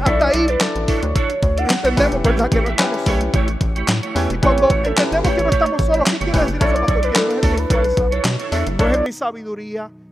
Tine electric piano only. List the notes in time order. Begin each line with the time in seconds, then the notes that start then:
0.06 D4 E4 A4 E5
0.61 D4 E4 A4 D5
1.96 C#4 E4 G4 B4
2.79 C#4 E4 G4 B4
4.15 C#4 E4 G4 B4
4.42 C#4 E4 G4 B4
4.97 C#4 E4 G4 B4
6.33 C#4 E4 G4 B4
6.61 D4 E4 A4 C#5
7.15 D4 E4 A4 B4
8.52 D4 E4 A4 E5
8.79 D4 E4 A4 C#5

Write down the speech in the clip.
Hasta ahí entendemos, ¿verdad? Que no estamos solos. Y cuando entendemos que no estamos solos, ¿qué quiere decir eso, pastor? Que no es en mi fuerza, no es en mi sabiduría,